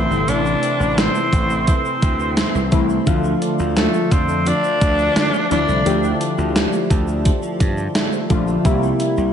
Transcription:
0.00 1.16 C3 medium
0.00 0.27 E3 medium
0.00 1.16 E3 medium
0.00 1.16 A3 medium
0.00 0.30 C4 loud
0.00 1.16 E4 medium
0.10 0.23 G1 medium
0.10 0.97 A3 medium
0.10 shaker soft
0.28 0.54 A1 loud
0.28 0.44 E3 medium
0.28 1.00 D4 loud
0.28 closed hi-hat medium
0.28 shaker medium
0.46 0.79 E3 medium
0.46 shaker medium
0.63 1.31 C4 medium
0.63 closed hi-hat medium
0.63 shaker soft
0.80 1.06 A1 medium
0.80 1.14 E3 medium
0.80 shaker soft
0.98 1.50 A3 medium
0.98 1.68 C4 medium
0.98 snare loud
0.98 closed hi-hat medium
0.98 shaker medium
1.15 1.66 E3 medium
1.15 shaker soft
1.33 1.72 A1 medium
1.33 2.01 C4 medium
1.33 kick medium
1.33 closed hi-hat medium
1.33 shaker soft
1.50 2.37 A3 medium
1.50 shaker soft
1.67 1.84 E3 medium
1.67 2.69 C4 medium
1.67 kick medium
1.67 closed hi-hat medium
1.67 shaker medium
1.85 2.18 E3 medium
1.85 shaker soft
2.02 2.42 D2 medium
2.02 2.71 C4 medium
2.02 kick medium
2.02 closed hi-hat medium
2.02 shaker soft
2.19 2.54 E3 medium
2.19 shaker soft
2.37 2.89 A3 medium
2.37 snare loud
2.37 closed hi-hat medium
2.37 shaker medium
2.55 2.68 C2 medium
2.55 3.06 E3 medium
2.55 shaker soft
2.72 2.98 C2 medium
2.72 3.03 C3 medium
2.72 3.03 E3 medium
2.72 3.03 A3 medium
2.72 3.14 C4 medium
2.72 3.03 E4 medium
2.72 kick medium
2.72 closed hi-hat medium
2.72 shaker soft
2.89 3.77 A3 medium
2.89 shaker soft
3.06 3.33 D2 loud
3.06 4.30 D3 medium
3.06 4.30 F3 medium
3.06 3.23 F3 medium
3.06 4.30 A3 medium
3.06 4.30 F4 medium
3.06 kick loud
3.06 closed hi-hat medium
3.06 shaker medium
3.24 3.58 F3 medium
3.24 shaker soft
3.42 4.10 D4 medium
3.42 closed hi-hat medium
3.42 shaker soft
3.59 3.86 D2 medium
3.59 3.93 F3 medium
3.59 shaker soft
3.76 4.28 A3 medium
3.76 4.14 A3 medium
3.76 snare loud
3.76 closed hi-hat medium
3.76 shaker medium
3.94 4.45 F3 medium
3.94 shaker medium
4.11 4.51 F2 medium
4.11 4.49 C4 medium
4.11 4.80 D4 medium
4.11 kick medium
4.11 closed hi-hat medium
4.11 shaker soft
4.29 5.15 A3 medium
4.29 shaker soft
4.46 4.63 F3 medium
4.46 5.52 D4 loud
4.46 closed hi-hat medium
4.46 shaker medium
4.64 4.97 F3 medium
4.64 shaker soft
4.81 5.08 D2 medium
4.81 5.50 D4 medium
4.81 kick medium
4.81 closed hi-hat medium
4.81 shaker medium
4.98 5.32 F3 medium
4.98 shaker soft
5.16 5.30 D3 medium
5.16 5.67 A3 medium
5.16 snare loud
5.16 closed hi-hat medium
5.16 shaker medium
5.34 5.84 F3 medium
5.34 shaker soft
5.51 5.64 D2 medium
5.51 5.82 D3 medium
5.51 5.82 F3 medium
5.51 5.82 A3 medium
5.51 6.19 D4 medium
5.51 6.18 D4 loud
5.51 5.82 E4 medium
5.51 closed hi-hat medium
5.51 shaker soft
5.68 5.82 C2 medium
5.68 6.54 A3 medium
5.68 shaker soft
5.86 6.12 D2 loud
5.86 7.09 D3 medium
5.86 6.02 F3 medium
5.86 7.09 F3 medium
5.86 7.09 A3 medium
5.86 7.09 G4 medium
5.86 closed hi-hat medium
5.86 shaker medium
6.03 6.37 F3 medium
6.03 shaker medium
6.20 6.89 D4 medium
6.20 closed hi-hat medium
6.20 shaker soft
6.38 6.64 D2 medium
6.38 6.72 F3 medium
6.38 shaker soft
6.55 7.07 A3 medium
6.55 snare medium
6.55 closed hi-hat medium
6.55 shaker medium
6.73 7.24 F3 medium
6.73 shaker soft
6.90 7.30 D2 medium
6.90 7.59 D4 medium
6.90 kick medium
6.90 closed hi-hat medium
6.90 shaker soft
7.08 7.94 A3 medium
7.08 shaker soft
7.25 7.41 F3 medium
7.25 kick medium
7.25 closed hi-hat medium
7.25 shaker medium
7.43 7.76 F3 medium
7.43 shaker soft
7.60 7.87 G2 medium
7.60 8.29 D4 medium
7.60 kick medium
7.60 closed hi-hat medium
7.60 shaker soft
7.78 8.12 F3 medium
7.78 shaker soft
7.95 8.46 A3 medium
7.95 snare loud
7.95 closed hi-hat medium
7.95 shaker medium
8.12 8.65 F3 medium
8.12 shaker medium
8.30 8.56 A#1 medium
8.30 8.61 D3 medium
8.30 8.61 F3 medium
8.30 8.61 A3 medium
8.30 8.72 D4 medium
8.30 8.61 F4 medium
8.30 kick medium
8.30 closed hi-hat medium
8.30 shaker soft
8.48 8.72 A3 medium
8.48 shaker soft
8.64 8.91 C2 loud
8.64 9.32 C3 medium
8.64 9.32 G3 medium
8.64 8.82 G3 medium
8.64 9.32 A#3 medium
8.64 9.32 E4 medium
8.64 kick loud
8.64 closed hi-hat medium
8.64 shaker medium
8.83 9.17 G3 medium
8.83 shaker soft
9.00 9.32 E4 medium
9.00 closed hi-hat medium
9.00 shaker soft
9.17 9.32 C2 loud
9.17 9.32 G3 medium
9.17 shaker soft

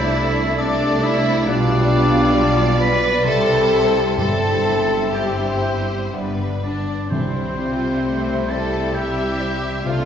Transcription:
0.00 1.44 C2 medium
0.00 1.44 C3 medium
0.00 1.51 C3 medium
0.00 0.55 A3 medium
0.00 0.57 A3 medium
0.00 1.22 C4 medium
0.00 0.58 D4 medium
0.00 1.01 D4 medium
0.00 0.57 E4 loud
0.00 0.58 E4 medium
0.00 0.33 A4 medium
0.00 0.16 C5 medium
0.00 1.51 C5 medium
0.00 0.11 D5 medium
0.00 0.56 D5 medium
0.00 0.57 D5 medium
0.00 0.60 E5 medium
0.12 1.46 A4 medium
0.12 0.56 D5 medium
0.35 0.78 A4 medium
0.57 1.46 A3 medium
0.57 1.02 D4 loud
0.57 1.03 D4 loud
0.57 1.47 D4 medium
0.57 1.45 D5 medium
0.57 2.33 D5 medium
0.57 1.46 D5 medium
0.57 1.06 D5 loud
0.80 1.51 A4 medium
1.02 3.28 D4 medium
1.02 1.47 E4 loud
1.02 1.48 E4 loud
1.02 1.36 E5 medium
1.24 1.50 C4 medium
1.46 3.25 B1 medium
1.46 3.28 B2 medium
1.46 3.25 B2 medium
1.46 3.23 G3 medium
1.46 2.95 G3 medium
1.46 2.80 D4 loud
1.46 2.78 D4 loud
1.46 3.25 F4 medium
1.46 2.36 B4 medium
1.46 3.22 D5 medium
1.46 2.78 D5 loud
1.46 2.96 F5 medium
1.68 3.28 B3 medium
1.91 3.28 F4 medium
2.12 3.93 G4 medium
2.34 2.77 D5 medium
2.34 3.90 D5 medium
2.56 3.00 F5 medium
2.79 3.24 B4 medium
2.79 3.25 B4 loud
2.79 3.26 B5 loud
3.01 3.28 F5 medium
3.23 4.17 C2 medium
3.23 4.21 C3 medium
3.23 4.16 C3 medium
3.23 4.16 G3 medium
3.23 4.14 G3 medium
3.23 4.18 E4 medium
3.23 4.03 A4 loud
3.23 4.17 A4 loud
3.23 4.17 C5 medium
3.23 4.17 E5 medium
3.23 3.90 A5 loud
3.47 4.40 G3 medium
3.70 4.63 E4 medium
3.94 4.88 G4 medium
4.17 6.13 G1 medium
4.17 5.60 G2 medium
4.17 6.13 G2 medium
4.17 6.12 G2 medium
4.17 5.13 G3 medium
4.17 5.12 C4 medium
4.17 5.13 E4 medium
4.17 5.13 A4 loud
4.17 5.14 A4 loud
4.17 5.12 C5 medium
4.17 5.13 E5 medium
4.17 5.16 A5 medium
4.22 6.60 E5 medium
4.41 7.33 G3 soft
4.65 6.17 E4 soft
4.90 6.86 G4 soft
5.14 6.12 G3 medium
5.14 6.12 C4 medium
5.14 6.12 E4 medium
5.14 6.13 G4 medium
5.14 6.14 G4 medium
5.14 5.63 C5 medium
5.14 6.13 C5 medium
5.14 6.12 E5 medium
5.14 6.14 G5 medium
5.64 6.18 C5 soft
5.89 6.18 E5 soft
6.13 6.88 G1 medium
6.13 7.14 G2 medium
6.13 6.89 G2 soft
6.13 6.88 G3 medium
6.13 6.76 B3 soft
6.13 6.89 D4 soft
6.13 6.77 D5 medium
6.17 6.92 B4 medium
6.38 7.14 D3 soft
6.62 7.07 D4 medium
6.62 7.15 D4 soft
6.62 7.08 D4 medium
6.62 7.11 D5 medium
6.87 7.79 G4 soft
7.08 9.81 C2 medium
7.08 9.83 C3 medium
7.08 8.46 C3 medium
7.08 9.81 G3 medium
7.08 8.01 G3 medium
7.08 8.49 C4 medium
7.08 7.56 E4 medium
7.08 8.51 C5 medium
7.08 9.81 E5 medium
7.12 9.82 C3 medium
7.12 8.51 C4 medium
7.12 8.92 C5 soft
7.35 9.62 G3 soft
7.58 9.39 E4 soft
7.58 8.05 F4 medium
8.04 8.49 A3 medium
8.04 9.85 E4 medium
8.04 8.53 C5 medium
8.27 8.71 E5 soft
8.49 9.86 G3 medium
8.49 8.95 A4 medium
8.49 8.96 A4 medium
8.49 8.94 C5 soft
8.49 8.96 D5 medium
8.49 8.96 A5 medium
8.73 9.89 E5 medium
8.94 9.85 G4 medium
8.94 10.05 C5 medium
8.94 9.43 E5 medium
8.94 9.84 E5 medium
8.94 9.85 G5 medium
9.18 9.89 G4 soft
9.40 9.88 E4 medium
9.40 9.89 C5 medium
9.63 9.89 G3 soft
9.84 10.05 C2 medium
9.84 10.05 C3 medium
9.84 10.05 A3 medium
9.84 10.05 D4 medium
9.84 10.05 F4 medium
9.84 10.05 F4 loud
9.84 10.05 A4 medium
9.84 10.05 D5 medium
9.84 10.05 F5 medium
9.89 10.05 F5 medium

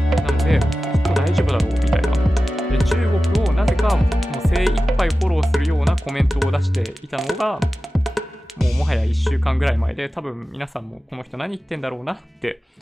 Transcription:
0.00 0.69 D2 loud
0.00 1.57 D3 medium
0.00 1.57 D4 medium
0.00 3.31 C#5 medium
0.00 3.31 E5 medium
0.00 1.57 F#5 medium
0.12 percussion blips loud
0.18 kick loud
0.18 closed hi-hat medium
0.18 percussion blips medium
0.29 cross-stick loud
0.29 closed hi-hat medium
0.40 closed hi-hat soft
0.40 percussion blips soft
0.40 cabasa medium
0.51 kick loud
0.53 kick medium
0.56 kick medium
0.59 kick medium
0.61 kick soft
0.61 cross-stick medium
0.61 closed hi-hat medium
0.61 percussion blips medium
0.64 kick soft
0.67 kick soft
0.70 kick soft
0.70 closed hi-hat medium
0.83 closed hi-hat soft
0.83 percussion blips soft
0.87 percussion blips soft
0.91 kick loud
0.91 percussion blips soft
1.05 1.57 F#2 loud
1.05 cross-stick medium
1.05 closed hi-hat medium
1.05 percussion blips medium
1.08 percussion blips soft
1.11 percussion blips soft
1.14 cross-stick loud
1.14 closed hi-hat medium
1.14 percussion blips soft
1.22 percussion blips soft
1.24 closed hi-hat soft
1.24 percussion blips soft
1.38 kick loud
1.38 percussion blips loud
1.49 closed hi-hat medium
1.60 2.45 B1 loud
1.60 3.33 B3 medium
1.60 3.33 F#4 medium
1.60 3.33 A4 medium
1.60 3.33 D5 medium
1.60 kick medium
1.60 closed hi-hat medium
1.71 closed hi-hat soft
1.76 closed hi-hat soft
1.82 closed hi-hat soft
1.87 closed hi-hat soft
1.93 kick loud
1.93 percussion blips loud
1.93 percussion blips medium
2.04 cross-stick loud
2.04 closed hi-hat medium
2.15 closed hi-hat soft
2.26 kick loud
2.37 cross-stick medium
2.37 closed hi-hat medium
2.37 percussion blips medium
2.48 closed hi-hat medium
2.59 closed hi-hat soft
2.59 percussion blips medium
2.70 2.88 F#1 medium
2.80 kick loud
2.80 cross-stick medium
2.80 closed hi-hat medium
2.91 3.32 E2 loud
2.91 cross-stick loud
2.91 closed hi-hat medium
3.24 closed hi-hat medium
3.35 4.20 A#1 loud
3.35 5.09 A#3 medium
3.35 5.09 A#4 medium
3.35 5.09 D5 medium
3.35 5.09 G5 medium
3.35 5.09 A5 medium
3.35 kick medium
3.35 closed hi-hat medium
3.46 closed hi-hat soft
3.68 kick loud
3.68 closed hi-hat medium
3.68 percussion blips loud
3.68 percussion blips medium
3.79 cross-stick loud
3.79 closed hi-hat medium
3.90 closed hi-hat soft
3.90 percussion blips soft
3.90 cabasa medium
4.01 kick loud
4.12 cross-stick medium
4.12 closed hi-hat medium
4.12 percussion blips medium
4.23 closed hi-hat medium
4.34 closed hi-hat soft
4.34 percussion blips medium
4.45 5.07 E1 medium
4.45 kick loud
4.56 cross-stick medium
4.56 closed hi-hat medium
4.56 percussion blips medium
4.67 cross-stick loud
4.67 closed hi-hat medium
4.78 closed hi-hat soft
4.78 percussion blips medium
4.88 percussion blips loud
4.99 closed hi-hat medium
5.10 5.95 D2 loud
5.10 closed hi-hat medium
5.21 closed hi-hat soft
5.43 closed hi-hat medium
5.43 percussion blips medium
5.54 cross-stick loud
5.54 closed hi-hat medium
5.65 closed hi-hat soft
5.87 kick loud
5.87 cross-stick medium
5.87 closed hi-hat medium
5.87 percussion blips medium
5.98 closed hi-hat medium
6.09 closed hi-hat soft
6.09 percussion blips soft
6.20 6.38 A1 medium
6.20 kick loud
6.31 cross-stick medium
6.31 closed hi-hat medium
6.42 6.83 F#2 medium
6.42 cross-stick loud
6.42 closed hi-hat medium
6.75 closed hi-hat medium
6.86 closed hi-hat medium
6.97 closed hi-hat soft
7.18 closed hi-hat soft
7.18 percussion blips medium
7.21 closed hi-hat soft
7.24 closed hi-hat soft
7.27 cross-stick loud
7.27 closed hi-hat soft
7.29 closed hi-hat medium
7.35 closed hi-hat soft
7.38 closed hi-hat soft
7.40 closed hi-hat soft
7.40 percussion blips soft
7.62 kick loud
7.62 cross-stick medium
7.62 closed hi-hat medium
7.62 percussion blips soft
7.73 closed hi-hat medium
7.84 closed hi-hat soft
7.84 percussion blips soft
7.95 kick loud
8.06 cross-stick medium
8.06 closed hi-hat soft
8.06 percussion blips medium
8.17 cross-stick loud
8.17 closed hi-hat medium
8.50 closed hi-hat medium
8.61 9.88 D2 medium
8.61 kick loud
8.61 crash medium
9.26 cross-stick medium

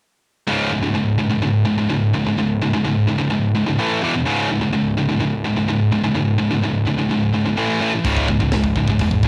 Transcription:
0.47 0.70 C#2 medium
0.47 0.70 G#2 medium
0.47 0.71 C#3 medium
0.71 0.83 C#2 medium
0.71 0.82 G#2 medium
0.83 0.94 C#2 medium
0.83 0.94 G#2 medium
0.95 1.17 C#2 medium
0.95 1.17 G#2 medium
1.19 1.30 C#2 medium
1.19 1.29 G#2 medium
1.30 1.41 C#2 medium
1.30 1.41 G#2 medium
1.42 1.64 C#2 medium
1.42 1.64 G#2 medium
1.66 1.77 C#2 medium
1.66 1.77 G#2 medium
1.78 1.88 C#2 medium
1.78 1.88 G#2 medium
1.89 2.11 C#2 medium
1.89 2.11 G#2 medium
2.13 2.24 C#2 medium
2.13 2.24 G#2 medium
2.25 2.36 C#2 medium
2.25 2.37 G#2 medium
2.37 2.59 C#2 medium
2.37 2.59 G#2 medium
2.62 2.73 C#2 medium
2.62 2.73 G#2 medium
2.74 2.84 C#2 medium
2.74 2.85 G#2 medium
2.86 3.06 C#2 medium
2.86 3.07 G#2 medium
3.08 3.19 C#2 medium
3.08 3.18 G#2 medium
3.19 3.31 C#2 medium
3.19 3.31 G#2 medium
3.32 3.53 C#2 medium
3.32 3.53 G#2 medium
3.55 3.67 C#2 medium
3.55 3.67 G#2 medium
3.68 3.79 C#2 medium
3.68 3.79 G#2 medium
3.79 4.01 A2 medium
3.79 4.02 E3 medium
3.79 4.02 A3 loud
4.03 4.13 E2 medium
4.03 4.13 B2 medium
4.03 4.14 E3 medium
4.14 4.26 E2 medium
4.14 4.26 B2 medium
4.27 4.49 C#2 medium
4.27 4.49 G#2 medium
4.27 4.50 C#3 loud
4.51 4.61 C#2 medium
4.51 4.61 G#2 medium
4.62 4.72 C#2 medium
4.62 4.73 G#2 medium
4.74 4.95 C#2 medium
4.74 4.95 G#2 medium
4.97 5.08 C#2 medium
4.97 5.08 G#2 medium
5.09 5.20 C#2 medium
5.09 5.20 G#2 medium
5.21 5.42 C#2 medium
5.21 5.42 G#2 medium
5.45 5.55 C#2 medium
5.45 5.55 G#2 medium
5.56 5.66 C#2 medium
5.56 5.67 G#2 medium
5.68 5.89 C#2 medium
5.68 5.89 G#2 medium
5.91 6.03 C#2 medium
5.91 6.02 G#2 medium
6.03 6.13 C#2 medium
6.03 6.13 G#2 medium
6.14 6.36 C#2 medium
6.14 6.36 G#2 medium
6.38 6.50 C#2 medium
6.38 6.50 G#2 medium
6.51 6.61 C#2 medium
6.51 6.61 G#2 medium
6.62 6.84 C#2 medium
6.62 6.84 G#2 medium
6.85 6.97 C#2 medium
6.85 6.97 G#2 medium
6.98 7.08 C#2 medium
6.98 7.09 G#2 medium
7.09 7.31 C#2 medium
7.09 7.31 G#2 medium
7.33 7.44 C#2 medium
7.33 7.44 G#2 medium
7.45 7.56 C#2 medium
7.45 7.57 G#2 medium
7.57 7.79 A2 medium
7.57 7.80 E3 loud
7.57 7.80 A3 loud
7.81 7.91 A2 medium
7.81 7.91 E3 medium
7.81 7.92 A3 medium
7.92 8.03 A2 medium
7.92 8.04 E3 medium
8.04 8.49 C#1 medium
8.04 8.26 C#2 medium
8.04 8.27 G#2 medium
8.04 8.27 C#3 medium
8.04 kick medium
8.04 open hi-hat medium
8.17 kick medium
8.28 8.40 C#2 medium
8.28 8.40 G#2 medium
8.28 kick medium
8.40 8.51 C#2 medium
8.40 8.52 G#2 medium
8.40 kick medium
8.52 8.74 C#1 medium
8.52 8.73 C#2 medium
8.52 8.74 G#2 medium
8.52 kick medium
8.52 snare loud
8.52 open hi-hat soft
8.64 kick medium
8.75 8.98 C#1 medium
8.75 8.88 C#2 medium
8.75 8.87 G#2 medium
8.75 kick medium
8.88 8.99 C#2 medium
8.88 8.99 G#2 medium
8.88 kick medium
8.99 9.22 E1 medium
8.99 9.21 C#2 medium
8.99 9.21 G#2 medium
8.99 kick medium
8.99 open hi-hat medium
9.11 kick medium
9.23 9.28 C#1 medium
9.23 9.28 C#2 medium
9.23 9.28 G#2 medium
9.23 kick medium

